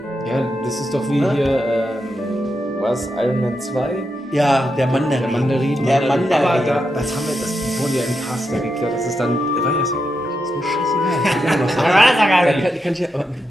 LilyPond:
<<
  \new Staff \with { instrumentName = "Flute" } { \time 3/4 \key a \minor \tempo 4 = 85 a''4. g''8 f''8 e''8 | d''4 e''2 | a''4. g''8 f''8 e''8 | d''8 r8 e''2 |
f''4 d'''4 c'''4 | b''4 gis''2 | }
  \new Staff \with { instrumentName = "Oboe" } { \time 3/4 \key a \minor c''2. | d''2.~ | d''4 c''2~ | c''2. |
d''8 bes'8 d''8 bes'8 d''8 bes'8 | gis'8 b'8 gis'8 b'8 gis'8 b'8 | }
  \new Staff \with { instrumentName = "Clarinet" } { \time 3/4 \key a \minor e16 a16 c'16 e'16 c'16 a16 e16 a16 c'16 e'16 c'16 a16 | gis16 b16 d'16 e'16 d'16 b16 gis16 b16 d'16 e'16 d'16 b16 | e16 a16 c'16 e'16 c'16 a16 e16 a16 c'16 e'16 c'16 a16 | e16 a16 c'16 e'16 c'16 a16 e16 a16 c'16 e'16 c'16 a16 |
d'8 f'8 d'8 f'8 d'8 f'8 | d'8 e'8 d'8 e'8 d'8 e'8 | }
  \new Staff \with { instrumentName = "French horn" } { \clef bass \time 3/4 \key a \minor a2. | gis2. | a2.~ | a2. |
d8 f8 d8 f8 d8 f8 | d8 e8 d8 e8 d8 e8 | }
  \new Staff \with { instrumentName = "Bassoon" } { \clef bass \time 3/4 \key a \minor a,4 r2 | b,4 r2 | a,4 r2 | c,4 r2 |
d,4 d,4 d,4 | e,4 e,4 e,4 | }
>>